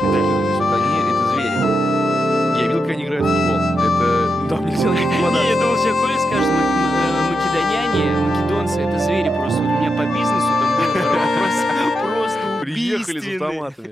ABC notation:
X:1
M:4/4
L:1/8
Q:"Swing" 1/4=76
K:F
V:1 name="Harmonica"
c d2 f e3 z | e d2 z c4 | G6 z2 | z d3 B2 A2 |]
V:2 name="String section"
[F,B,G]4 [E,CDA]4 | [F,A,DG]8 | [_E,CDB]4 [G,Fa]4 | [B,Dc]8 |]
V:3 name="Grand piano"
z8 | z8 | z6 (3c d _e | z8 |]
V:4 name="Grand piano"
[G,,D,B,FA]4 [C,G,B,DEA]4 | [F,,C,G,DA]4 [C,F,CG]4 | [C,,C,_E,DB]4 [F,,C,E,DGA]4 | [B,,F,CDc]8 |]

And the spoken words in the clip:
Я тебе клянусь, то есть вот они, это звери. Я видел, как они играют в футбол. Это, там нельзя на них попадаться. Не, я думал, сейчас Коля скажет, «Ма- м- э, македоняне, македонцы, это звери просто. Вот у меня по бизнесу там было пару вопросов, просто Приехали с автоматами.